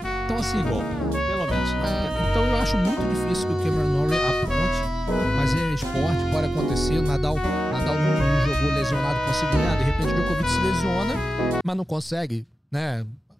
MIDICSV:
0, 0, Header, 1, 7, 480
1, 0, Start_track
1, 0, Key_signature, 5, "major"
1, 0, Tempo, 370828
1, 22, Time_signature, 4, 2, 24, 8
1, 15027, End_track
2, 0, Start_track
2, 0, Title_t, "Trumpet"
2, 0, Program_c, 0, 56
2, 47, Note_on_c, 0, 66, 80
2, 482, Note_off_c, 0, 66, 0
2, 533, Note_on_c, 0, 66, 77
2, 814, Note_off_c, 0, 66, 0
2, 840, Note_on_c, 0, 63, 63
2, 908, Note_off_c, 0, 63, 0
2, 1019, Note_on_c, 0, 63, 65
2, 1447, Note_off_c, 0, 63, 0
2, 1470, Note_on_c, 0, 73, 92
2, 1911, Note_off_c, 0, 73, 0
2, 1957, Note_on_c, 0, 71, 85
2, 2395, Note_off_c, 0, 71, 0
2, 2791, Note_on_c, 0, 70, 89
2, 3732, Note_on_c, 0, 63, 73
2, 3751, Note_off_c, 0, 70, 0
2, 4672, Note_off_c, 0, 63, 0
2, 5326, Note_on_c, 0, 75, 106
2, 5757, Note_off_c, 0, 75, 0
2, 5822, Note_on_c, 0, 73, 92
2, 6246, Note_off_c, 0, 73, 0
2, 6611, Note_on_c, 0, 71, 90
2, 7500, Note_off_c, 0, 71, 0
2, 7572, Note_on_c, 0, 65, 71
2, 8461, Note_off_c, 0, 65, 0
2, 9520, Note_on_c, 0, 66, 88
2, 9999, Note_on_c, 0, 70, 86
2, 10019, Note_off_c, 0, 66, 0
2, 10621, Note_on_c, 0, 73, 97
2, 10641, Note_off_c, 0, 70, 0
2, 10947, Note_on_c, 0, 75, 98
2, 10966, Note_off_c, 0, 73, 0
2, 11416, Note_on_c, 0, 73, 87
2, 11435, Note_off_c, 0, 75, 0
2, 11565, Note_on_c, 0, 71, 100
2, 11585, Note_off_c, 0, 73, 0
2, 12377, Note_on_c, 0, 69, 92
2, 12396, Note_off_c, 0, 71, 0
2, 13008, Note_on_c, 0, 73, 94
2, 13027, Note_off_c, 0, 69, 0
2, 13475, Note_off_c, 0, 73, 0
2, 13495, Note_on_c, 0, 71, 102
2, 13977, Note_on_c, 0, 70, 94
2, 13996, Note_off_c, 0, 71, 0
2, 14445, Note_on_c, 0, 68, 88
2, 14465, Note_off_c, 0, 70, 0
2, 14915, Note_off_c, 0, 68, 0
2, 14924, Note_on_c, 0, 66, 85
2, 15027, Note_off_c, 0, 66, 0
2, 15027, End_track
3, 0, Start_track
3, 0, Title_t, "Tenor saxophone"
3, 0, Program_c, 1, 66
3, 29, Note_on_c, 1, 58, 68
3, 1731, Note_off_c, 1, 58, 0
3, 1916, Note_on_c, 1, 63, 99
3, 3844, Note_on_c, 1, 66, 99
3, 3863, Note_off_c, 1, 63, 0
3, 5754, Note_on_c, 1, 64, 103
3, 5774, Note_off_c, 1, 66, 0
3, 7376, Note_off_c, 1, 64, 0
3, 7697, Note_on_c, 1, 65, 100
3, 8662, Note_on_c, 1, 66, 92
3, 8682, Note_off_c, 1, 65, 0
3, 9458, Note_off_c, 1, 66, 0
3, 9629, Note_on_c, 1, 63, 99
3, 11494, Note_off_c, 1, 63, 0
3, 11537, Note_on_c, 1, 63, 95
3, 13101, Note_off_c, 1, 63, 0
3, 13440, Note_on_c, 1, 64, 95
3, 15027, Note_off_c, 1, 64, 0
3, 15027, End_track
4, 0, Start_track
4, 0, Title_t, "Grand piano"
4, 0, Program_c, 2, 0
4, 821, Note_on_c, 2, 52, 43
4, 822, Note_on_c, 2, 56, 50
4, 826, Note_on_c, 2, 58, 45
4, 830, Note_on_c, 2, 61, 57
4, 1268, Note_off_c, 2, 52, 0
4, 1269, Note_off_c, 2, 56, 0
4, 1271, Note_off_c, 2, 58, 0
4, 1273, Note_off_c, 2, 61, 0
4, 1297, Note_on_c, 2, 56, 64
4, 1301, Note_on_c, 2, 52, 69
4, 1301, Note_on_c, 2, 58, 61
4, 1301, Note_on_c, 2, 61, 70
4, 1444, Note_off_c, 2, 56, 0
4, 1446, Note_off_c, 2, 52, 0
4, 1446, Note_off_c, 2, 58, 0
4, 1446, Note_off_c, 2, 61, 0
4, 1947, Note_on_c, 2, 54, 58
4, 1947, Note_on_c, 2, 61, 52
4, 1947, Note_on_c, 2, 63, 66
4, 1954, Note_on_c, 2, 59, 55
4, 2677, Note_off_c, 2, 54, 0
4, 2677, Note_off_c, 2, 61, 0
4, 2677, Note_off_c, 2, 63, 0
4, 2680, Note_off_c, 2, 59, 0
4, 3847, Note_on_c, 2, 54, 50
4, 3852, Note_on_c, 2, 57, 55
4, 3855, Note_on_c, 2, 63, 54
4, 3856, Note_on_c, 2, 59, 50
4, 3862, Note_on_c, 2, 61, 48
4, 5192, Note_off_c, 2, 54, 0
4, 5195, Note_off_c, 2, 57, 0
4, 5197, Note_off_c, 2, 59, 0
4, 5197, Note_off_c, 2, 63, 0
4, 5200, Note_off_c, 2, 61, 0
4, 6566, Note_on_c, 2, 54, 67
4, 6576, Note_on_c, 2, 58, 60
4, 6576, Note_on_c, 2, 63, 64
4, 6579, Note_on_c, 2, 59, 62
4, 6580, Note_on_c, 2, 68, 72
4, 6714, Note_off_c, 2, 54, 0
4, 6719, Note_off_c, 2, 58, 0
4, 6719, Note_off_c, 2, 63, 0
4, 6721, Note_off_c, 2, 59, 0
4, 6721, Note_off_c, 2, 68, 0
4, 8508, Note_on_c, 2, 56, 55
4, 8514, Note_on_c, 2, 50, 63
4, 8518, Note_on_c, 2, 61, 57
4, 8520, Note_on_c, 2, 59, 55
4, 8520, Note_on_c, 2, 66, 62
4, 9111, Note_off_c, 2, 56, 0
4, 9114, Note_off_c, 2, 50, 0
4, 9115, Note_off_c, 2, 61, 0
4, 9117, Note_off_c, 2, 59, 0
4, 9117, Note_off_c, 2, 66, 0
4, 9630, Note_on_c, 2, 51, 53
4, 9637, Note_on_c, 2, 54, 60
4, 9638, Note_on_c, 2, 66, 63
4, 9644, Note_on_c, 2, 58, 57
4, 9647, Note_on_c, 2, 61, 54
4, 10359, Note_off_c, 2, 51, 0
4, 10363, Note_off_c, 2, 54, 0
4, 10363, Note_off_c, 2, 66, 0
4, 10366, Note_off_c, 2, 58, 0
4, 10368, Note_off_c, 2, 61, 0
4, 10399, Note_on_c, 2, 54, 52
4, 10400, Note_on_c, 2, 51, 64
4, 10402, Note_on_c, 2, 61, 59
4, 10403, Note_on_c, 2, 58, 52
4, 10409, Note_on_c, 2, 66, 63
4, 10554, Note_off_c, 2, 51, 0
4, 10554, Note_off_c, 2, 54, 0
4, 10555, Note_off_c, 2, 61, 0
4, 10556, Note_off_c, 2, 58, 0
4, 10558, Note_off_c, 2, 66, 0
4, 12329, Note_on_c, 2, 51, 62
4, 12331, Note_on_c, 2, 57, 56
4, 12331, Note_on_c, 2, 59, 56
4, 12331, Note_on_c, 2, 61, 61
4, 12333, Note_on_c, 2, 66, 62
4, 12480, Note_off_c, 2, 51, 0
4, 12481, Note_off_c, 2, 57, 0
4, 12481, Note_off_c, 2, 59, 0
4, 12481, Note_off_c, 2, 61, 0
4, 12482, Note_off_c, 2, 66, 0
4, 12969, Note_on_c, 2, 57, 59
4, 12972, Note_on_c, 2, 59, 51
4, 12976, Note_on_c, 2, 51, 55
4, 12983, Note_on_c, 2, 61, 53
4, 12983, Note_on_c, 2, 66, 68
4, 13262, Note_off_c, 2, 57, 0
4, 13264, Note_off_c, 2, 59, 0
4, 13266, Note_off_c, 2, 51, 0
4, 13269, Note_off_c, 2, 61, 0
4, 13269, Note_off_c, 2, 66, 0
4, 14730, Note_on_c, 2, 52, 64
4, 14732, Note_on_c, 2, 56, 70
4, 14739, Note_on_c, 2, 59, 63
4, 14742, Note_on_c, 2, 66, 78
4, 14742, Note_on_c, 2, 75, 60
4, 15027, Note_off_c, 2, 52, 0
4, 15027, Note_off_c, 2, 56, 0
4, 15027, Note_off_c, 2, 59, 0
4, 15027, Note_off_c, 2, 66, 0
4, 15027, Note_off_c, 2, 75, 0
4, 15027, End_track
5, 0, Start_track
5, 0, Title_t, "Upright bass"
5, 0, Program_c, 3, 32
5, 25, Note_on_c, 3, 30, 70
5, 935, Note_off_c, 3, 30, 0
5, 978, Note_on_c, 3, 37, 82
5, 1725, Note_off_c, 3, 37, 0
5, 1930, Note_on_c, 3, 35, 82
5, 2529, Note_off_c, 3, 35, 0
5, 2569, Note_on_c, 3, 39, 57
5, 2709, Note_off_c, 3, 39, 0
5, 2717, Note_on_c, 3, 34, 62
5, 2876, Note_off_c, 3, 34, 0
5, 2889, Note_on_c, 3, 30, 81
5, 3639, Note_off_c, 3, 30, 0
5, 3858, Note_on_c, 3, 35, 78
5, 4303, Note_off_c, 3, 35, 0
5, 4344, Note_on_c, 3, 42, 74
5, 4786, Note_off_c, 3, 42, 0
5, 4825, Note_on_c, 3, 30, 88
5, 5731, Note_off_c, 3, 30, 0
5, 5782, Note_on_c, 3, 28, 81
5, 6689, Note_off_c, 3, 28, 0
5, 6746, Note_on_c, 3, 32, 89
5, 7187, Note_off_c, 3, 32, 0
5, 7227, Note_on_c, 3, 30, 62
5, 7667, Note_off_c, 3, 30, 0
5, 7709, Note_on_c, 3, 29, 84
5, 8449, Note_off_c, 3, 29, 0
5, 8670, Note_on_c, 3, 28, 80
5, 9576, Note_off_c, 3, 28, 0
5, 9622, Note_on_c, 3, 39, 70
5, 10067, Note_off_c, 3, 39, 0
5, 10105, Note_on_c, 3, 40, 73
5, 10549, Note_off_c, 3, 40, 0
5, 10588, Note_on_c, 3, 34, 86
5, 11030, Note_off_c, 3, 34, 0
5, 11056, Note_on_c, 3, 36, 61
5, 11505, Note_off_c, 3, 36, 0
5, 11532, Note_on_c, 3, 35, 74
5, 12283, Note_off_c, 3, 35, 0
5, 12484, Note_on_c, 3, 30, 80
5, 13405, Note_off_c, 3, 30, 0
5, 13464, Note_on_c, 3, 28, 86
5, 14376, Note_off_c, 3, 28, 0
5, 14423, Note_on_c, 3, 35, 88
5, 15027, Note_off_c, 3, 35, 0
5, 15027, End_track
6, 0, Start_track
6, 0, Title_t, "Muted upright bass strokes"
6, 1764, Note_on_c, 9, 29, 33
6, 1894, Note_off_c, 9, 29, 0
6, 3692, Note_on_c, 9, 29, 38
6, 3821, Note_off_c, 9, 29, 0
6, 8526, Note_on_c, 9, 29, 42
6, 8655, Note_off_c, 9, 29, 0
6, 12332, Note_on_c, 9, 29, 39
6, 12461, Note_off_c, 9, 29, 0
6, 15027, End_track
7, 0, Start_track
7, 0, Title_t, "Drums"
7, 21, Note_on_c, 9, 46, 41
7, 151, Note_off_c, 9, 46, 0
7, 494, Note_on_c, 9, 42, 51
7, 623, Note_off_c, 9, 42, 0
7, 808, Note_on_c, 9, 46, 36
7, 938, Note_off_c, 9, 46, 0
7, 963, Note_on_c, 9, 46, 41
7, 1092, Note_off_c, 9, 46, 0
7, 1445, Note_on_c, 9, 42, 50
7, 1574, Note_off_c, 9, 42, 0
7, 1767, Note_on_c, 9, 46, 35
7, 1897, Note_off_c, 9, 46, 0
7, 1929, Note_on_c, 9, 46, 44
7, 2058, Note_off_c, 9, 46, 0
7, 2415, Note_on_c, 9, 42, 54
7, 2544, Note_off_c, 9, 42, 0
7, 2725, Note_on_c, 9, 46, 41
7, 2855, Note_off_c, 9, 46, 0
7, 2892, Note_on_c, 9, 46, 44
7, 3022, Note_off_c, 9, 46, 0
7, 3371, Note_on_c, 9, 42, 52
7, 3500, Note_off_c, 9, 42, 0
7, 3687, Note_on_c, 9, 51, 65
7, 3693, Note_on_c, 9, 38, 70
7, 3816, Note_off_c, 9, 51, 0
7, 3823, Note_off_c, 9, 38, 0
7, 4328, Note_on_c, 9, 42, 50
7, 4458, Note_off_c, 9, 42, 0
7, 4641, Note_on_c, 9, 46, 43
7, 4771, Note_off_c, 9, 46, 0
7, 4804, Note_on_c, 9, 46, 39
7, 4933, Note_off_c, 9, 46, 0
7, 5288, Note_on_c, 9, 42, 51
7, 5417, Note_off_c, 9, 42, 0
7, 5602, Note_on_c, 9, 46, 41
7, 5732, Note_off_c, 9, 46, 0
7, 5764, Note_on_c, 9, 46, 44
7, 5894, Note_off_c, 9, 46, 0
7, 6249, Note_on_c, 9, 42, 50
7, 6379, Note_off_c, 9, 42, 0
7, 6568, Note_on_c, 9, 46, 42
7, 6698, Note_off_c, 9, 46, 0
7, 6723, Note_on_c, 9, 46, 42
7, 6853, Note_off_c, 9, 46, 0
7, 7206, Note_on_c, 9, 42, 49
7, 7335, Note_off_c, 9, 42, 0
7, 7531, Note_on_c, 9, 51, 70
7, 7538, Note_on_c, 9, 38, 79
7, 7661, Note_off_c, 9, 51, 0
7, 7667, Note_off_c, 9, 38, 0
7, 8183, Note_on_c, 9, 42, 44
7, 8312, Note_off_c, 9, 42, 0
7, 8503, Note_on_c, 9, 46, 42
7, 8632, Note_off_c, 9, 46, 0
7, 8665, Note_on_c, 9, 46, 48
7, 8795, Note_off_c, 9, 46, 0
7, 9131, Note_on_c, 9, 42, 51
7, 9261, Note_off_c, 9, 42, 0
7, 9459, Note_on_c, 9, 46, 40
7, 9588, Note_off_c, 9, 46, 0
7, 9626, Note_on_c, 9, 46, 43
7, 9756, Note_off_c, 9, 46, 0
7, 10091, Note_on_c, 9, 42, 49
7, 10220, Note_off_c, 9, 42, 0
7, 10563, Note_on_c, 9, 46, 43
7, 10692, Note_off_c, 9, 46, 0
7, 11041, Note_on_c, 9, 42, 55
7, 11171, Note_off_c, 9, 42, 0
7, 11355, Note_on_c, 9, 46, 39
7, 11485, Note_off_c, 9, 46, 0
7, 11522, Note_on_c, 9, 46, 39
7, 11651, Note_off_c, 9, 46, 0
7, 12000, Note_on_c, 9, 42, 52
7, 12129, Note_off_c, 9, 42, 0
7, 12323, Note_on_c, 9, 49, 87
7, 12327, Note_on_c, 9, 36, 87
7, 12452, Note_off_c, 9, 49, 0
7, 12457, Note_off_c, 9, 36, 0
7, 12812, Note_on_c, 9, 36, 56
7, 12941, Note_off_c, 9, 36, 0
7, 12965, Note_on_c, 9, 42, 48
7, 13095, Note_off_c, 9, 42, 0
7, 13284, Note_on_c, 9, 46, 43
7, 13413, Note_off_c, 9, 46, 0
7, 13447, Note_on_c, 9, 46, 42
7, 13576, Note_off_c, 9, 46, 0
7, 13930, Note_on_c, 9, 42, 52
7, 14060, Note_off_c, 9, 42, 0
7, 14256, Note_on_c, 9, 46, 46
7, 14386, Note_off_c, 9, 46, 0
7, 14417, Note_on_c, 9, 46, 45
7, 14546, Note_off_c, 9, 46, 0
7, 14896, Note_on_c, 9, 42, 52
7, 15025, Note_off_c, 9, 42, 0
7, 15027, End_track
0, 0, End_of_file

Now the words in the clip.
Então tem assim, golpe. Pelo menos, senão não ah, tem como. então eu acho muito difícil que o Cameron Norrie apronte, mas é esporte, pode acontecer. O Nadal, Nadal não, não jogou lesionado, consigo ganhar. De repente o Djokovic se lesiona, mas não consegue, né?